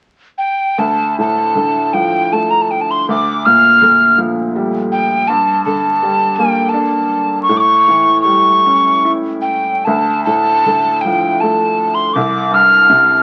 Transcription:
0.38 0.81 G5 medium
0.78 3.03 D2 soft
0.78 1.18 A5 medium
1.18 2.66 A2 soft
1.18 1.95 A5 medium
1.55 3.03 D3 soft
1.93 3.04 F3 soft
1.93 2.34 G5 medium
2.32 3.06 A3 soft
2.32 2.52 A5 medium
2.50 2.63 A#5 medium
2.62 2.72 A5 medium
2.71 2.83 G5 medium
2.81 2.92 A5 soft
2.91 3.08 C6 medium
3.08 5.25 D2 soft
3.08 3.47 D6 medium
3.46 4.88 A#2 soft
3.46 4.19 F6 medium
3.81 5.25 D3 soft
4.18 5.25 F3 soft
4.56 5.27 G3 soft
4.92 5.29 G5 medium
5.28 7.45 G2 soft
5.28 5.64 A5 medium
5.64 7.07 D3 soft
5.64 6.37 A5 medium
6.03 7.45 G3 soft
6.36 7.46 A#3 soft
6.36 6.71 G5 medium
6.69 7.42 A5 medium
6.74 7.47 D4 soft
7.43 7.58 C#6 medium
7.49 9.83 A2 medium
7.57 8.21 C#6 medium
7.57 7.61 D6 medium
7.88 9.43 E3 soft
8.21 9.83 G3 soft
8.21 9.12 C#6 medium
8.66 9.84 C#4 soft
9.05 9.85 E4 soft
9.42 9.86 G5 medium
9.85 12.12 D2 soft
9.85 10.24 A5 medium
10.25 11.75 A2 soft
10.25 11.03 A5 medium
10.66 12.12 D3 soft
11.01 12.13 F3 soft
11.01 11.42 G5 medium
11.41 12.14 A3 soft
11.41 11.96 A5 medium
11.95 12.15 C6 medium
12.13 13.22 C2 medium
12.13 12.56 D6 medium
12.51 13.22 G2 soft
12.51 13.22 F6 medium
12.89 13.22 C3 soft

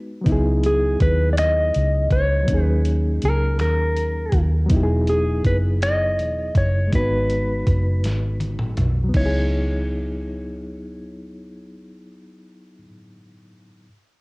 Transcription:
0.00 0.19 G#3 medium
0.00 0.23 B3 medium
0.00 0.22 D#4 medium
0.00 0.23 F#4 medium
0.00 0.25 B4 medium
0.21 2.42 F#3 medium
0.21 2.43 B3 medium
0.26 0.96 C#2 medium
0.26 2.44 D#4 medium
0.26 2.46 E4 medium
0.26 kick loud
0.26 closed hi-hat medium
0.32 2.47 G#4 medium
0.64 0.99 G#4 medium
0.64 closed hi-hat soft
1.00 1.70 D#2 medium
1.00 1.32 B4 medium
1.00 kick medium
1.00 closed hi-hat soft
1.33 1.38 D5 medium
1.37 2.12 D#5 medium
1.37 finger snap medium
1.37 closed hi-hat medium
1.74 2.08 C#2 medium
1.74 closed hi-hat soft
2.10 2.44 C#2 medium
2.10 2.63 C#5 medium
2.10 kick medium
2.10 closed hi-hat soft
2.44 4.64 F#3 medium
2.44 4.65 A#3 medium
2.48 3.18 D#2 medium
2.48 4.67 C#4 soft
2.48 4.68 D#4 medium
2.48 kick loud
2.48 closed hi-hat medium
2.54 4.69 G#4 medium
2.63 2.82 B4 medium
2.85 closed hi-hat soft
3.22 3.60 C#2 medium
3.22 3.60 A#4 medium
3.22 closed hi-hat soft
3.59 4.30 D#2 medium
3.59 4.39 A#4 medium
3.59 finger snap medium
3.59 closed hi-hat medium
3.96 closed hi-hat soft
4.32 4.66 D#2 medium
4.32 kick medium
4.32 closed hi-hat soft
4.66 6.86 F#3 medium
4.66 6.87 B3 medium
4.66 closed hi-hat medium
4.70 5.40 E1 medium
4.70 6.89 D#4 medium
4.70 kick loud
4.74 6.90 E4 medium
4.74 4.80 G4 medium
4.83 6.95 G#4 medium
5.07 5.43 G#4 medium
5.07 closed hi-hat soft
5.44 6.19 F#1 medium
5.44 5.56 B4 medium
5.44 kick medium
5.44 closed hi-hat soft
5.82 6.57 D#5 medium
5.82 finger snap medium
5.82 closed hi-hat medium
6.19 6.52 E1 medium
6.19 closed hi-hat soft
6.55 6.89 F#1 medium
6.55 6.94 C#5 medium
6.55 kick medium
6.55 closed hi-hat soft
6.87 9.08 G#3 soft
6.87 6.98 A#3 soft
6.92 7.63 G#1 medium
6.92 9.11 D#4 soft
6.92 9.12 F#4 soft
6.92 8.38 B4 medium
6.92 kick medium
6.92 closed hi-hat medium
6.97 9.08 B3 soft
6.97 9.13 B4 medium
7.30 closed hi-hat soft
7.67 8.05 F#1 medium
7.67 kick medium
7.67 closed hi-hat soft
8.04 8.74 G#1 medium
8.04 snare soft
8.04 closed hi-hat medium
8.40 closed hi-hat soft
8.40 high tom medium
8.59 mid tom medium
8.77 9.11 B1 medium
8.77 closed hi-hat soft
8.77 mid tom medium
9.04 12.77 F#3 medium
9.09 12.80 B3 medium
9.14 12.83 C#2 medium
9.14 12.83 D#4 medium
9.14 12.84 C#5 medium
9.14 kick medium
9.14 crash medium
9.20 12.85 E4 medium
9.26 12.88 G#4 medium

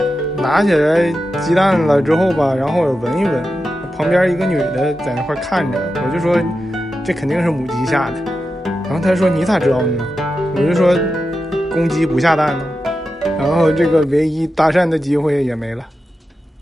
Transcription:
0.00 0.62 D3 medium
0.00 0.51 B3 medium
0.00 0.60 E4 medium
0.00 1.01 F#4 medium
0.00 0.17 B4 medium
0.00 1.03 B4 medium
0.00 0.44 C#5 medium
0.19 0.27 A4 medium
0.38 0.82 D4 medium
0.38 0.55 F#4 medium
0.58 1.49 G4 medium
0.76 1.39 C#5 medium
0.95 1.77 G2 medium
1.14 2.37 B4 medium
1.33 1.77 D3 medium
1.33 2.65 A4 medium
1.72 2.92 A2 medium
2.11 3.07 F#5 medium
2.30 4.08 C#4 medium
2.68 4.67 A3 medium
3.06 4.38 A4 medium
3.25 4.07 E3 medium
3.44 4.66 G4 medium
3.65 5.51 B3 medium
3.65 4.59 F#4 medium
4.02 5.22 D3 medium
4.02 4.43 D5 medium
4.41 5.64 B4 medium
4.41 4.53 E5 medium
4.55 4.79 D5 medium
4.55 4.60 E5 medium
4.60 5.62 F#4 medium
4.78 5.14 F#5 medium
4.99 5.43 D4 medium
5.17 5.37 G5 loud
5.36 6.01 C#5 medium
5.36 5.76 E5 medium
5.56 6.38 G2 medium
5.73 6.99 B4 medium
5.73 6.14 D5 medium
5.95 6.38 D3 medium
5.95 7.27 A4 medium
6.34 7.53 A2 medium
6.74 7.70 F#5 medium
6.92 8.66 C#4 medium
7.30 9.30 A3 medium
7.69 9.00 A4 medium
7.87 8.69 E3 medium
8.07 9.48 G4 medium
8.26 9.21 B3 medium
8.26 9.73 F#4 medium
8.65 10.99 G2 medium
8.84 9.41 D5 medium
9.03 9.99 B4 medium
9.22 11.08 B3 medium
9.22 9.62 C#5 loud
9.41 10.52 D5 medium
9.60 10.16 D3 medium
9.60 9.80 B4 medium
9.80 10.39 A4 medium
9.99 11.14 B4 medium
10.17 10.99 D3 medium
10.17 11.50 A4 medium
10.37 10.73 G4 medium
10.56 10.99 G3 medium
10.76 10.84 B4 medium
10.76 11.79 E5 medium
10.95 13.29 E3 medium
10.95 11.54 A4 medium
11.14 11.70 B4 medium
11.33 11.52 G4 medium
11.52 12.28 G4 medium
11.52 11.92 G4 medium
11.71 12.94 B4 medium
11.90 12.47 B3 medium
11.90 12.10 F#4 medium
12.10 12.46 E4 medium
12.28 13.69 G4 medium
12.47 13.84 B3 medium
12.47 13.31 F#4 medium
12.85 14.04 E4 medium
12.85 13.25 E5 loud
13.06 13.51 C#5 medium
13.21 14.04 G2 medium
13.21 13.41 D5 loud
13.42 13.63 D5 medium
13.42 14.02 D5 medium
13.60 13.81 C#5 loud
13.65 14.04 B4 medium
13.79 14.01 B4 medium
13.84 14.04 B3 medium
13.97 14.04 A4 medium

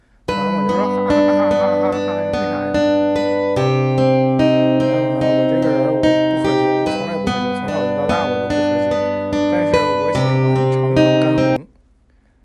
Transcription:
0.28 3.57 G2 medium
0.28 3.14 B4 soft
0.69 1.50 B3 soft
1.10 1.91 D4 soft
1.51 2.32 B3 soft
1.92 2.73 D4 medium
2.34 3.65 B3 soft
2.74 3.65 D4 soft
3.16 3.57 B4 medium
3.56 6.85 C3 medium
3.56 6.44 G4 soft
3.98 4.79 C4 soft
4.39 5.20 D#4 soft
4.80 5.61 C4 soft
5.21 6.02 D#4 soft
5.62 6.94 C4 soft
6.03 6.94 D#4 soft
6.45 6.86 G4 medium
6.86 10.15 G2 medium
6.86 9.72 B4 medium
7.27 8.08 B3 soft
7.68 8.49 D4 soft
8.09 8.90 B3 soft
8.50 9.32 D4 soft
8.91 10.23 B3 soft
9.33 10.23 D4 soft
9.74 10.15 B4 medium
10.15 11.56 C3 medium
10.15 11.56 G4 medium
10.56 11.37 C4 soft
10.97 11.56 D#4 soft
11.38 11.56 C4 soft

